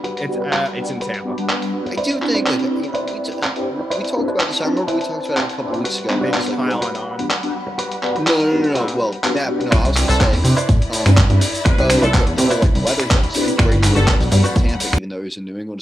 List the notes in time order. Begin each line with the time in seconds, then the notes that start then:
Already playing: G3 F#5 B5
0.04 F#4 G4 B4, closed hi-hat
0.17 closed hi-hat
0.28 B3 D4 F#4 G4 B4
0.40 F#4 G4 B4
0.53 clap, closed hi-hat
0.66 closed hi-hat
0.76 B3 D4 F#4 G4 B4, muted clean electric guitar stroke
0.90 closed hi-hat
1.00 F#4 G4 B4, closed hi-hat
1.14 closed hi-hat
1.24 B3 D4 F#4 G4 D5
1.38 G3 B3 D4 B4 F#5, closed hi-hat
1.49 clap, closed hi-hat
1.62 closed hi-hat
1.73 B3 D4 F#4 G4 B4
1.86 muted clean electric guitar stroke, closed hi-hat
1.97 C4 E4 B4 C5 D5 B5, closed hi-hat
2.11 closed hi-hat
2.21 C4 D4 E4 G4 B5, clap
2.34 E4 B4 C5 D5
2.46 clap, closed hi-hat
2.59 closed hi-hat
2.70 C4 D4 E4 G4 B4, muted clean electric guitar stroke
2.83 closed hi-hat
2.94 E4 B4 C5 D5, closed hi-hat
3.08 closed hi-hat
3.31 C4 D4 E4 G4 B4, closed hi-hat
3.43 clap, closed hi-hat
3.55 C4 D4 E4 G4 B4, closed hi-hat
3.79 muted clean electric guitar stroke
3.90 E4 B4 C5 D5 A5, closed hi-hat
4.04 closed hi-hat
4.15 C4 D4 E4 G4 B4
4.28 E4 B4 C5 D5
4.40 clap, closed hi-hat
4.53 closed hi-hat
4.64 C4 D4 E4 G4 B4, muted clean electric guitar stroke
4.77 closed hi-hat
4.88 E4 B4 C5 E5, closed hi-hat
5.01 closed hi-hat
5.25 closed hi-hat
5.36 C4 D4 E4 G4 B4, clap, closed hi-hat
5.49 closed hi-hat
5.61 C4 D4 E4 G4 B4
5.73 C4 D4 E4 G4 B4, muted clean electric guitar stroke, closed hi-hat
5.84 G3 F#4 G4 B4 F#5 B5, closed hi-hat
5.98 closed hi-hat
6.09 G3 B3 D4 B4 F#5, clap
6.21 F#4 G4 D5
6.33 clap, closed hi-hat
6.46 closed hi-hat
6.57 B3 D4 F#4 G4 B4, muted clean electric guitar stroke
6.71 closed hi-hat
6.81 F#4 G4 B4, closed hi-hat
6.95 closed hi-hat
7.18 B3 D4 F#4 G4 B4, closed hi-hat
7.30 clap, closed hi-hat
7.43 B3 D4 F#4 G4 B4, closed hi-hat
7.67 muted clean electric guitar stroke
7.78 F#4 G4 B4, closed hi-hat
7.92 closed hi-hat
8.02 B3 D4 F#4 G4 B4, clap
8.15 F#4 G4 B4, closed hi-hat
8.27 clap, closed hi-hat
8.40 closed hi-hat
8.51 B3 D4 F#4 G4 B4, muted clean electric guitar stroke
8.64 closed hi-hat
8.75 F#4 G4 B4, closed hi-hat
8.88 closed hi-hat
9.12 closed hi-hat
9.24 B3 D4 F#4 G4 B4, clap, closed hi-hat
9.37 closed hi-hat
9.48 B3 D4 F#4 G4 B4
9.60 B3 D4 F#4 G4 B4, muted clean electric guitar stroke, closed hi-hat
9.71 C2 E4 B4 C5 D5 B5, finger snap, kick, closed hi-hat, tambourine, shaker
9.85 C2, closed hi-hat
9.96 C4 D4 E4 G4 B5, finger snap, clap, open hi-hat, tambourine, shaker
10.08 C2 E4 A4 B4 C5 D5, tambourine, shaker
10.20 kick, clap, closed hi-hat, tambourine, shaker
10.33 E2, open hi-hat
10.44 C3 C4 D4 E4 G4 B4, muted clean electric guitar stroke, open hi-hat, tambourine, shaker
10.57 E4 B4 C5 D5, closed hi-hat, tambourine, shaker
10.69 A2, kick, closed hi-hat, tambourine, shaker
10.82 closed hi-hat
10.92 muted clean electric guitar stroke, open hi-hat, tambourine, shaker
11.06 G2 C4 D4 E4 G4 B4, finger snap, closed hi-hat, tambourine, shaker
11.16 muted clean electric guitar stroke, kick, clap, closed hi-hat, shaker
11.29 G2 C4 D4 E4 G4 B4, muted clean electric guitar stroke, closed hi-hat
11.41 open hi-hat, tambourine, shaker
11.55 tambourine, shaker
11.65 C2 E4 B4 C5 D5, finger snap, kick, closed hi-hat, shaker
11.78 C2, closed hi-hat
11.90 C4 D4 E4 G4 B4, finger snap, open hi-hat, tambourine, shaker
12.02 C2 E4 A4 B4 C5 D5, closed hi-hat, tambourine, shaker
12.14 A4, kick, clap, closed hi-hat, tambourine, shaker
12.27 E2, closed hi-hat
12.37 C3 C4 D4 E4 G4 B4, muted clean electric guitar stroke, open hi-hat, tambourine, shaker
12.50 E4 B4 C5 D5, closed hi-hat, tambourine, shaker
12.62 kick, closed hi-hat, tambourine, shaker
12.75 C2, open hi-hat
12.86 muted clean electric guitar stroke, open hi-hat, tambourine, shaker
12.99 finger snap, closed hi-hat, tambourine, shaker
13.10 C4 D4 E4 G4 B4, muted clean electric guitar stroke, kick, clap, closed hi-hat, tambourine, shaker
13.23 muted clean electric guitar stroke, closed hi-hat
13.34 C4 D4 E4 G4 B4, open hi-hat, tambourine, shaker
13.48 C4 D4 E4 G4 B4, closed hi-hat, tambourine, shaker
13.58 G1 G3 F#4 G4 B4 D5 F#5, finger snap, kick, closed hi-hat, tambourine, shaker
13.72 G1, closed hi-hat
13.83 G3 B3 D4 B4 F#5, finger snap, clap, open hi-hat, tambourine, shaker
13.95 G1 F#4 G4 A4 B4 D5, tambourine, shaker
14.07 kick, clap, closed hi-hat, tambourine, shaker
14.21 B1, open hi-hat
14.31 G2 B3 D4 F#4 G4 B4, muted clean electric guitar stroke, open hi-hat, tambourine, shaker
14.44 F#4 G4 B4 D5, tambourine, shaker
14.56 E2, kick, closed hi-hat, shaker
14.69 closed hi-hat
14.79 muted clean electric guitar stroke, open hi-hat, tambourine, shaker
14.93 D2 B3 D4 F#4 G4 B4, finger snap, closed hi-hat, tambourine, shaker